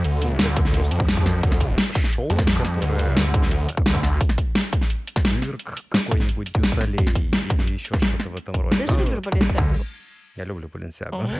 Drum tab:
CC |----------------|----------------|----------------|----------------|
HH |x-x-x-x-x-x-x-o-|x-x-x-x-x-x-x-o-|x-x-x-x-x-x-x-o-|x-x-x-x-x-x-x-o-|
SD |----o--o----o-o-|-o--o--o---oo-o-|----o--o----o-o-|-o--o--o---oo-o-|
BD |------o----o-o--|o-o---o----o----|------o----o-o--|o-o---o----o----|

CC |----------------|----------------|--------------x-|----------------|
HH |x-x-x-x-x-x-x-o-|x-x-x-x-x-x-x-o-|x-x-x-x-x-x-x---|----------------|
SD |----o--o----o-o-|-o--o--o---oo-o-|----o--o----o---|----------------|
BD |------o----o-o--|o-o---o----o----|--o---o----o-oo-|----------------|